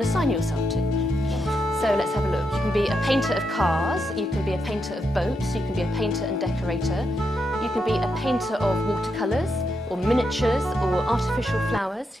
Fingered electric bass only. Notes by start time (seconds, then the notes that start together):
0.04 A1
0.39 A1
0.75 B1
1.10 C#2
1.44 D2
2.16 C#2
2.52 B1
2.88 A1
3.60 E2
4.32 D2
5.03 C#2
5.39 B1
5.74 A1
6.46 B1
6.82 C#2
7.18 D2
7.88 A1
8.60 A1
9.31 E1
10.03 D2
10.39 D2
10.75 C#2
11.12 B1
11.47 A1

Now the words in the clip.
assign yourself to. So let's have a look. You can be a painter of cars, you can be a painter of boats, you can be a painter and decorator, you can be a painter of watercolours or miniatures or artificial flowers,